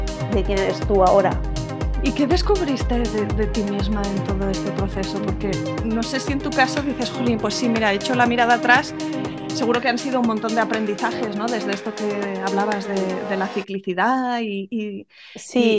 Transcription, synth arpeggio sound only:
0.07 D#4
0.20 C4
0.32 C5
0.45 G4
0.57 D#4
0.70 C4
0.82 C5
0.95 G4
1.07 D#4
1.19 C4
1.31 C5
1.44 G4
1.56 D#4
1.69 C4
1.81 C5
1.94 G4
2.06 D#4
2.19 C4
2.31 C5
2.43 G#4
2.55 D#4
2.68 C4
2.80 C5
2.93 G#4
3.05 D#4
3.18 C4
3.30 C5
3.43 G#4
3.55 D#4
3.67 C4
3.79 C5
3.92 G#4
4.04 D#4
4.17 C4
4.29 C5
4.42 G#4
4.54 D#4
4.67 C4
4.79 C5
4.91 G#4
5.03 D#4
5.16 C4
5.28 C5
5.41 G#4
5.53 C5
5.66 C5
5.78 G#4
5.91 D#4
6.03 D#4
6.15 G#4
6.27 C5
6.40 G4
6.52 D#4
6.65 C4
6.77 C5
6.90 G4
7.02 D#4
7.14 C4
7.26 C5
7.39 G4
7.51 D#4
7.64 C4
7.76 C5
7.89 G4
8.01 D#4
8.14 C4
8.26 C5
8.38 G4
8.50 D#4
8.63 C4
8.75 C5
8.88 G4
9.00 D#4
9.13 C4
9.25 C5
9.38 G4
9.50 D#4
9.62 C4
9.74 C5
9.87 G4
9.99 D#4
10.12 C4
10.24 C5
10.37 G#4
10.49 D#4
10.62 C4
10.74 C5
10.86 G#4
10.98 D#4
11.11 C4
11.23 C5
11.36 G#4
11.48 D#4
11.61 C4
11.73 C5
11.86 G#4
11.98 D#4
12.10 C4
12.22 C5
12.35 G#4
12.47 D#4
12.60 C4
12.72 C5
12.85 G#4
12.97 D#4
13.09 C4

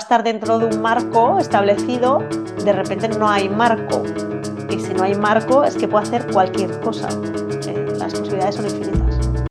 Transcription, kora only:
0.44 A2
0.60 D3
0.71 A2
0.86 F#3
0.97 A2
1.13 D3
1.25 A2
1.39 D3
1.50 A2
1.66 F#3
1.77 A2
1.93 D3
2.04 A2
2.20 D3
2.31 A2
2.45 F#3
2.57 G#2
2.72 C#3
2.84 G#2
2.98 C#3
3.11 G#2
3.25 E3
3.36 G#2
3.51 C#3
3.63 G#2
3.78 C#3
3.89 G#2
4.04 E3
4.16 G#2
4.31 C#3
4.43 G#2
4.57 C#3
4.69 A2
4.84 F#3
4.95 A2
5.10 D3
5.22 A2
5.37 D3
5.48 A2
5.64 F#3
5.75 A2
5.90 D3
6.02 A2
6.17 D3
6.28 A2
6.43 F#3
6.55 A2
6.69 D3
6.82 G#2
6.96 C#3
7.08 G#2
7.23 E3
7.34 G#2
7.49 C#3
7.61 G#2
7.75 C#3
7.87 G#2
8.02 E3
8.14 G#2
8.29 C#3
8.41 G#2
8.55 C#3
8.67 G#2
8.82 E3
8.93 A2
9.08 D3
9.19 A2
9.34 D3

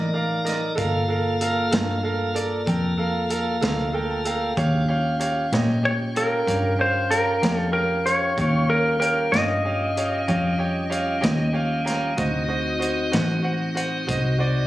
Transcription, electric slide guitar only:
5.85 C#5
6.17 A#4
6.81 C5
7.11 A#4
7.58 A4
7.73 A#4
8.06 C#5
8.70 A#4
9.00 A#4
9.32 D#5

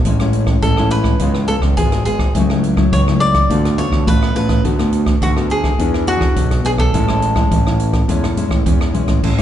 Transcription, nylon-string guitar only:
0.06 A2 G#3 C#4 E4
0.21 G#3 C#4 E4
0.64 E3
0.78 G#3 C#4 E4
1.21 C#3 G#3 B3 F4
1.49 G#3 B3 F4
1.78 G#2 G#3 B3 F4
2.06 G#3 B3 F4
2.35 C#3 F#3 A3 E4
2.50 F#3 A3 E4
2.77 F#3 A3 E4
2.93 C#3
3.08 F#3 A3 E4
3.50 D3 A3 B3 F4
3.78 A3 B3 F4
4.07 A2 A3 B3 F4
4.35 A3 B3 F4
4.64 D3 A3 B3 F#4
4.78 A3 B3 F#4
5.22 D3
5.37 A3 B3 F#4
5.79 E3 B3 D4 G#4
6.08 B3 D4 G#4
6.37 B2
6.64 B3 D4 G#4
6.93 A2 G#3 C#4 E4
7.09 G#3 C#4 E4
7.36 G#3 C#4 E4
7.52 E3
7.67 C#4 E4
8.08 A2 G#3 C#4 E4
8.37 G#3 C#4 E4
8.65 E3
8.94 G#3 C#4 E4
9.23 A2 G#3 C#4 E4
9.38 G#3 C#4 E4

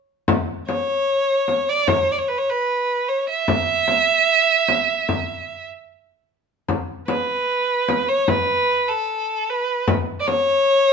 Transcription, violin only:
0.68 C#5
1.69 D5
1.88 C#5
2.12 D5
2.18 C#5
2.28 B4
2.38 C#5
2.49 B4
3.09 C#5
3.29 E5
7.07 B4
8.08 C#5
8.28 B4
8.88 A4
9.49 B4
10.20 D5
10.27 C#5

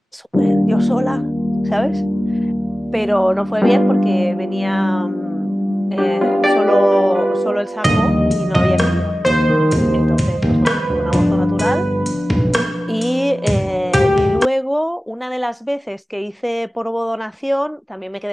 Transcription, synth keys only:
0.34 D#2 G3 A#3 D4 F4
3.62 G3 B3 D4 F4
5.98 D4 G4
6.21 B3 F4
6.44 D4 G4 D5
6.68 F4 B4
6.92 G4 D5
7.15 F4 B4
7.84 D3 F3 G3 D#5
8.54 D#5
9.25 C5
10.65 B4
11.13 F3 B3 D4
11.59 B4
13.94 G4

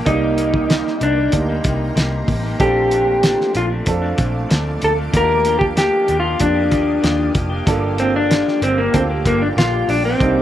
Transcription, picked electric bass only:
0.06 C2
1.01 C2
1.33 D2
1.65 C2
1.96 C2
2.28 A1
2.60 A#1
3.55 A#1
3.87 F2
4.19 A#1
4.51 D2
4.83 D2
5.14 D#2
6.09 D#2
6.40 F2
6.72 D#2
7.04 D#2
7.35 F1
7.67 G1
8.62 G1
8.94 D2
9.25 G1
9.57 A#1
9.88 A#1
10.21 C2

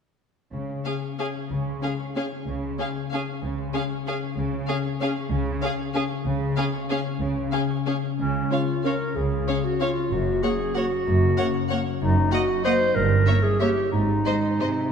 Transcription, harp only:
0.53 C#3
0.69 C#4
0.85 G#4
1.02 C#5
1.19 G#4
1.35 C#4
1.51 C#3
1.66 G#3
1.83 G#4
1.99 C#5
2.16 G#4
2.32 C#4
2.47 C#3
2.63 G#3
2.79 G#4
2.95 C#5
3.12 G#4
3.28 C#4
3.42 C#3
3.58 G#3
3.74 G#4
3.91 C#5
4.08 G#4
4.23 C#4
4.38 C#3
4.53 C#4
4.69 G#4
4.85 C#5
5.01 G#4
5.17 C#4
5.31 C#3
5.46 G#3
5.62 G#4
5.79 C#5
5.95 G#4
6.11 C#4
6.26 C#3
6.41 G#3
6.57 G#4
6.73 C#5
6.90 G#4
7.06 C#4
7.21 C#3
7.37 G#3
7.53 G#4
7.70 C#5
7.87 G#4
8.04 C#4
8.20 C#3
8.35 C#4
8.51 F4
8.68 C#5
8.85 F4
9.01 C#4
9.16 C#3
9.32 G#3
9.48 F4
9.64 C#5
9.81 F4
9.97 C#4
10.12 F#2
10.27 C#4
10.43 F#4
10.59 C#5
10.76 F#4
10.91 C#4
11.06 F#2
11.22 C#3
11.37 F#4
11.54 C#5
11.70 F#4
11.86 C#4
12.01 F#2
12.16 D#4
12.33 F#4
12.49 D#5
12.65 F#4
12.81 D#4
12.96 G2
13.11 C#4
13.27 E4
13.44 C#5
13.60 E4
13.77 C#4
13.93 G#2
14.08 C4
14.25 D#4
14.43 C5
14.60 D#4
14.76 C4

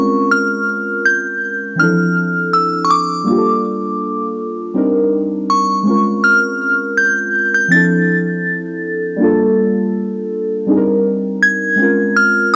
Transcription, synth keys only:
Already playing: G#3 C4 C#4 F4 A#4
1.75 E3 C4 D4
1.81 F3 E4 A4
3.24 G3 A#3 D4
3.29 F4 G4
3.38 A4
4.74 G3 C4 D4 D#4 A#4
5.83 G#3 C4 C#4
5.89 F4 A#4
7.68 F3 C4 D4
7.74 E4 A4
9.16 G3 A#3 D4
9.22 F4 A4
10.66 G3 C4 D4 D#4 G#4
10.77 A#4
11.76 G#3 C4 C#4
11.81 F4 A#4

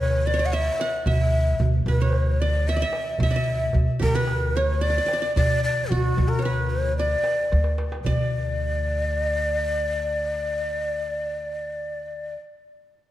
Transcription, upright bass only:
Already playing: D2
1.06 D2
1.60 D2
1.86 D2
3.20 D2
3.74 D2
4.02 D2
5.36 D2
5.91 D2
6.18 D2
7.52 D2
8.06 D2

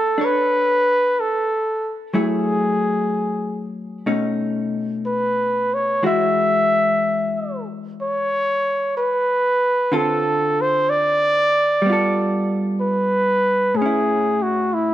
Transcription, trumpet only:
Already playing: A4
0.25 B4
1.20 A4
2.15 G#4
5.06 B4
5.74 C#5
6.06 E5
8.02 C#5
8.97 B4
9.95 A4
10.61 C5
10.89 D5
12.81 B4
13.76 G#4
14.42 F#4
14.74 E4

